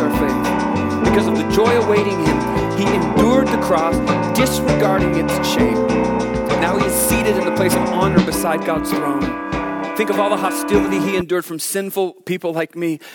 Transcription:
Already playing: A3 D4 F#4 B4
0.13 B1 A3 D4 F#4 B4, kick, closed hi-hat, shaker
0.29 shaker
0.44 B2 F#3 A3 D4 F#4 B4, closed hi-hat, shaker
0.59 shaker
0.74 F#1 D4 F#4 B4, closed hi-hat, shaker
0.78 A3
0.90 shaker
1.02 G1 G3 A3 E4 G4, kick, closed hi-hat, shaker
1.06 G4 B4
1.19 shaker
1.22 shaker
1.34 E4 G4 B4, closed hi-hat, shaker
1.50 kick, shaker
1.65 G1 G3 A3 E4 G4 B4, cross-stick, closed hi-hat, shaker
1.80 shaker
1.95 A1 E4 G4 B4, cross-stick, closed hi-hat, shaker
2.10 shaker
2.25 B1 A3 E4 G4 B4, kick, closed hi-hat, shaker
2.40 shaker
2.55 A1 E4 G4 B4, kick, closed hi-hat, shaker
2.71 shaker
2.72 shaker
2.85 B1 G3 A3 E4 G4 B4, closed hi-hat, shaker
3.01 shaker
3.14 D2 A3 D4 F#4 C5, kick, closed hi-hat, shaker
3.19 A3 D4 C5
3.32 shaker
3.46 D3 F#3 A3 D4, closed hi-hat, shaker
3.48 F#4 C5, shaker
3.61 shaker
3.64 shaker
3.76 A3 D4 F#4 C5, closed hi-hat, shaker
3.92 B1, kick, shaker
4.06 A1 D3 F#3 A3 D4 F#4 C5, cross-stick, closed hi-hat, shaker
4.22 shaker
4.37 D2 A3 D4 F#4 C5, cross-stick, closed hi-hat, shaker
4.53 shaker
4.67 D3 A3 D4 F#4 C5, kick, closed hi-hat, shaker
4.83 shaker
4.97 D2 A3 D4 F#4 C5, kick, closed hi-hat, shaker
5.13 shaker
5.15 shaker
5.27 D3 F#3 A3 D4 F#4 C5, closed hi-hat, shaker
5.44 shaker
5.57 B1 A3 B3 D#4 F#4 A4 C5, kick, closed hi-hat, shaker
5.62 B4
5.69 C5
5.75 shaker
5.88 B1 B2 F#3 A3 D#4 F#4 C5, closed hi-hat, shaker
6.04 shaker
6.18 A3 D#4 F#4 C5, closed hi-hat, shaker
6.34 kick, shaker
6.49 B1 B2 F#3 A3 D#4 F#4 C5, cross-stick, closed hi-hat, shaker
6.64 shaker
6.66 shaker
6.78 C2 A3 D#4 F#4 C5, cross-stick, closed hi-hat, shaker
6.96 shaker
7.09 B1 A3 D#4 F#4 C5, kick, shaker
7.26 shaker
7.39 A3 D#4 F#4 C5, muted picked electric bass stroke, shaker
7.56 A1, shaker
7.70 B1 B2 F#3 A3 D#4 F#4 C5, shaker
7.86 shaker
8.00 D#2 A3 D#4 F#4 C5, shaker
8.16 B1, snare, shaker
8.30 E3 G3 D4 E4 B4, kick, closed hi-hat
8.35 B4
8.61 D4 E4 B4, closed hi-hat
8.76 kick
8.90 G3 D4 E4, cross-stick, closed hi-hat
8.95 B4
9.21 E4 B4, kick, cross-stick, closed hi-hat
9.26 D4
9.52 E3 G3 D4 E4 B4, kick, closed hi-hat
9.82 D4 E4 B4, closed hi-hat
10.12 G3 D4 E4 B4, closed hi-hat
10.43 D4 E4 B4, closed hi-hat
10.72 E3 G3 D4 E4, kick, closed hi-hat
10.76 E4 B4
11.04 D4 E4 B4, closed hi-hat

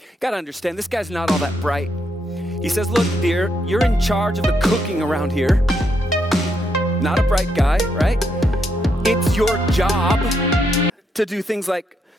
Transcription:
0.45 F2 F3 G#4 C5
1.29 snare
2.97 snare
3.81 F5, kick
4.44 D#5, kick
4.65 snare
5.49 kick
5.70 G5, snare
5.81 kick
6.12 D#5
6.33 snare
6.75 C5
7.17 F2 F3 G#4 C5, kick, riser
7.38 closed hi-hat
7.59 kick
7.80 A#4, closed hi-hat
8.01 kick
8.22 cross-stick, closed hi-hat
8.43 kick
8.53 cross-stick
8.63 closed hi-hat
8.84 kick
9.05 C5, cross-stick, closed hi-hat
9.26 kick
9.47 F5, closed hi-hat
9.68 kick
9.89 cross-stick, closed hi-hat
10.10 F5, kick
10.21 cross-stick
10.31 closed hi-hat
10.52 F5, kick
10.73 closed hi-hat

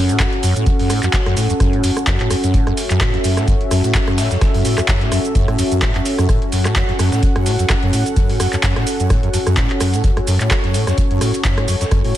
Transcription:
Already playing: F#2 C#4 F#4 A4 F#5
0.09 A2, closed hi-hat, shaker
0.20 F#2, kick, cross-stick, snare, clap, closed hi-hat, shaker
0.33 closed hi-hat
0.43 F#2, closed hi-hat, open hi-hat, shaker
0.56 A2, closed hi-hat, shaker
0.66 F#2, kick, closed hi-hat, shaker
0.79 F#2, open hi-hat
0.90 A2, cross-stick, closed hi-hat, open hi-hat, shaker
1.03 F#2, clap, closed hi-hat, shaker
1.13 kick, snare, clap, closed hi-hat, shaker
1.26 F#2, cross-stick, snare, closed hi-hat
1.37 A2, closed hi-hat, open hi-hat, shaker
1.50 F#2, closed hi-hat, shaker
1.60 F#2, kick, cross-stick, closed hi-hat, shaker
1.73 A2, closed hi-hat
1.84 F#2, closed hi-hat, open hi-hat, shaker
1.97 cross-stick, closed hi-hat, shaker
2.07 F#2, kick, snare, clap, closed hi-hat, shaker
2.20 A2, clap, closed hi-hat
2.31 F#2, cross-stick, closed hi-hat, open hi-hat, shaker
2.44 F#2, closed hi-hat, shaker
2.54 A2 E5, kick, closed hi-hat, shaker
2.67 F#2, cross-stick, closed hi-hat
2.77 closed hi-hat, open hi-hat, shaker
2.90 F#2, clap, closed hi-hat, shaker
3.01 kick, cross-stick, snare, clap, closed hi-hat, shaker
3.14 F#2, snare, closed hi-hat
3.24 F#2, closed hi-hat, open hi-hat, shaker
3.37 A2, cross-stick, snare, closed hi-hat, shaker
3.48 F#2, kick, closed hi-hat, shaker
3.61 closed hi-hat
3.71 F#2, cross-stick, closed hi-hat, open hi-hat, shaker
3.84 A2, closed hi-hat, shaker
3.95 kick, snare, clap, closed hi-hat, shaker
4.08 F#2, cross-stick, closed hi-hat
4.18 A2, snare, closed hi-hat, open hi-hat, shaker
4.31 F#2, snare, closed hi-hat, shaker
4.41 kick, cross-stick, snare, closed hi-hat, shaker
4.54 F#2, open hi-hat
4.65 A2, closed hi-hat, open hi-hat, shaker
4.78 F#2, cross-stick, clap, shaker
4.88 F#2, kick, snare, clap, closed hi-hat, shaker
5.01 A2, snare, closed hi-hat
5.12 F#2, cross-stick, closed hi-hat, open hi-hat, shaker
5.25 closed hi-hat, shaker
5.35 F#2, kick, closed hi-hat, shaker
5.48 A2, cross-stick, closed hi-hat
5.59 F#2, closed hi-hat, open hi-hat, shaker
5.72 F#2, closed hi-hat, shaker
5.82 A2, kick, cross-stick, snare, clap, closed hi-hat, shaker
5.95 F#2, clap, closed hi-hat
6.05 closed hi-hat, open hi-hat, shaker
6.18 F#2, cross-stick, closed hi-hat, shaker
6.29 A2 F#5, kick, cross-stick, closed hi-hat, shaker
6.42 closed hi-hat
6.52 F#2, closed hi-hat, open hi-hat, shaker
6.65 A2, cross-stick, clap, shaker
6.76 F#2, kick, snare, clap, closed hi-hat, shaker
6.89 F#2, snare, closed hi-hat
6.99 F#2, cross-stick, snare, closed hi-hat, open hi-hat, shaker
7.12 A2, snare, closed hi-hat, shaker
7.23 kick, closed hi-hat, shaker
7.36 F#2, cross-stick, closed hi-hat
7.46 A2, closed hi-hat, open hi-hat, shaker
7.59 F#2, closed hi-hat, shaker
7.70 F#2, kick, cross-stick, snare, clap, closed hi-hat, shaker
7.83 F#2, closed hi-hat
7.93 A2, closed hi-hat, open hi-hat, shaker
8.06 closed hi-hat, shaker
8.16 F#2, kick, closed hi-hat, shaker
8.29 A2, open hi-hat
8.40 F#2, cross-stick, closed hi-hat, open hi-hat, shaker
8.53 F#2, clap, closed hi-hat, shaker
8.63 F#2, kick, snare, clap, closed hi-hat, shaker
8.76 A2, cross-stick, snare, closed hi-hat
8.87 closed hi-hat, open hi-hat, shaker
9.00 F#2, closed hi-hat, shaker
9.10 A2, kick, cross-stick, closed hi-hat, shaker
9.23 F#2, closed hi-hat
9.34 F#2, closed hi-hat, open hi-hat, shaker
9.47 F#2, cross-stick, closed hi-hat, shaker
9.57 A2, kick, snare, clap, closed hi-hat, shaker
9.70 clap, closed hi-hat
9.80 F#2, cross-stick, closed hi-hat, open hi-hat, shaker
9.93 A2, closed hi-hat, shaker
10.04 F#2 C#5, kick, closed hi-hat, shaker
10.17 F#2, cross-stick, closed hi-hat
10.27 F#2, closed hi-hat, open hi-hat, shaker
10.40 A2, clap, closed hi-hat, shaker
10.51 kick, cross-stick, snare, clap, closed hi-hat, shaker
10.64 F#2, snare, closed hi-hat
10.74 A2, closed hi-hat, open hi-hat, shaker
10.87 F#2, cross-stick, snare, closed hi-hat, shaker
10.98 F#2, kick, closed hi-hat, shaker
11.11 F#2, closed hi-hat
11.21 A2, cross-stick, closed hi-hat, open hi-hat, shaker
11.34 closed hi-hat, shaker
11.45 F#2, kick, snare, clap, closed hi-hat, shaker
11.58 A2, cross-stick, closed hi-hat
11.68 F#2, closed hi-hat, open hi-hat, shaker
11.81 F#2, snare, closed hi-hat, shaker
11.91 F#2, kick, cross-stick, closed hi-hat, shaker
12.04 A2, open hi-hat

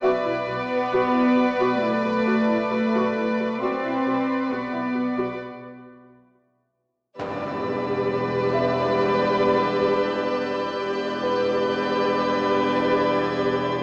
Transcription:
Already playing: F#5
0.02 B1 F#4 B4 D5 E5
0.24 B1 E4
0.47 B1 B3 F#4
0.91 B1 F#4
1.14 B1 E4
1.36 B1 F#4
1.59 B1 F#4
1.80 B1 A3 E4
2.04 B1 F#4
2.26 B1 F#4
2.48 B1 E4
2.71 B1 F#4
2.93 B1 F#4
3.15 B1 E4
3.38 B1 F#4
3.60 B1 C4 F#4 B4 D5
3.83 B1 E4
4.05 B1 F#4
4.50 B1 B3 F#4
4.73 B1 E4
4.95 B1 F#4
5.17 B1 F#4
7.18 E1 E2 G3 D4 G4 B4 D5 E6, impact
8.09 F#6
8.53 E5
9.00 G6
10.77 E1 E2 G3 D4 G4 B4 D5
11.23 B4
12.43 G6
12.66 G#6

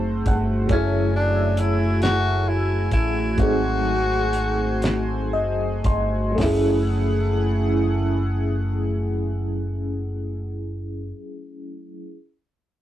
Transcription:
Already playing: F#1 F#3 A3 C4 D#4 F#4 G#4 C5 F#5 A5
0.26 G1 F#5, kick, closed hi-hat
0.67 F#1 F#3 A3 F#4 C#5 E5 G#5, kick, closed hi-hat
0.72 C#4 E4 G#4
1.16 D4
1.57 E4, closed hi-hat
2.02 F#4, snare, closed hi-hat
2.49 E4
2.91 A1 E4, kick, closed hi-hat
3.35 G#1 F#3 A3 C4 C5, kick, closed hi-hat
3.39 D#4 F#4 G#4
4.33 closed hi-hat
4.82 snare, closed hi-hat
5.33 F#1 D#5
5.84 G1 C6, kick, closed hi-hat
6.32 F#3 A3
6.38 F#1 A3 C#4 E4 G#4 F#5, snare, floor tom, open hi-hat
6.42 E4 G#4

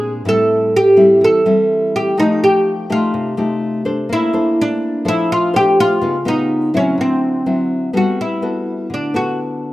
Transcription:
Already playing: A#2 G#3 C4 D4 G#4
0.25 A2 G3 C4 E4 A4
0.76 G4
0.97 G3 C4 E4
1.21 E3 A4
1.46 G3 C4 E4
1.96 G4
2.17 F3 A3 D#4 G4
2.44 G4
2.90 A3 D#4 F4 G4
3.14 C3
3.37 A3 D#4 G4
3.85 D4 A4 C5
4.09 A#3 E4
4.33 D4 A4 C5
4.61 D4
5.05 F3 D4 E4 A4 C5
5.32 F4
5.53 D4 G4 A4 C5
5.80 F4
6.01 C#3 B3 D#4 F4
6.25 B3 D#4 F4
6.74 F#3 C4 C#4 E4
6.98 D3 C4
7.46 F#3 C4 E4
7.93 G3 B3 F#4 A4
8.21 E4
8.42 B3 F#4 A4
8.90 D3 D4
9.14 B3 F#4 A4

